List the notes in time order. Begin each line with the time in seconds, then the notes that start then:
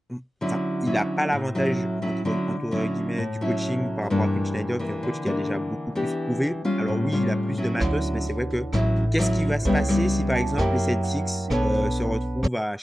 0.41 D3 F#3 C#4 E4
0.86 F#3 C#4 E4
1.32 A2
1.55 F#3 C#4 E4
2.02 F#3 C#4 E4
2.25 D3 F#3 C#4 E4
2.71 F#3 C#4 E4
3.18 A2
3.41 F#3 C#4 E4
4.10 G2 E3 A#3 D4
4.79 E3 A#3 D4
5.03 D3
5.26 E3 A#3 D4
5.95 E3 B3 D4 G4
6.65 G3 C#4 F4
6.88 A2
7.12 G3 C#4 F4
7.58 F#3 C#4 E4
7.79 D2 D3 D4 E4 C#5, kick, cross-stick, closed hi-hat
7.84 F#5
8.04 closed hi-hat
8.26 closed hi-hat
8.50 closed hi-hat
8.73 A1 A2 F#3 C#4 E4, kick, cross-stick, closed hi-hat
8.96 closed hi-hat
9.19 F#3 C#4 E4, cross-stick, closed hi-hat
9.42 closed hi-hat
9.63 C#2 C#3 G3 B3 E4 B4, kick, closed hi-hat
9.67 C#5 G5
9.88 G3 B3 E4, cross-stick, closed hi-hat
10.12 closed hi-hat
10.35 A5, closed hi-hat
10.57 F#2 F#3 A#3 E4 G4 A#4 E5 G5, kick, cross-stick, closed hi-hat
10.61 G5
10.81 closed hi-hat
11.04 F#5, closed hi-hat
11.28 closed hi-hat
11.48 B1 B3 D4 A4 B4 C#5, kick, cross-stick, closed hi-hat
11.54 A5
11.74 closed hi-hat
11.97 closed hi-hat
12.20 closed hi-hat
12.43 F#2 F#3 D4 A4 C#5, kick, cross-stick, closed hi-hat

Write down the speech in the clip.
enfin il n'a pas l'avantage entre entre guillemets du coaching par rapport à Quinn Schneider qui est un coach qui a déjà beaucoup plus prouvé. Alors oui, il a plus de matos, mais c'est vrai que qu'est-ce qui va se passer si par exemple les Celtics euh, se retrouvent à je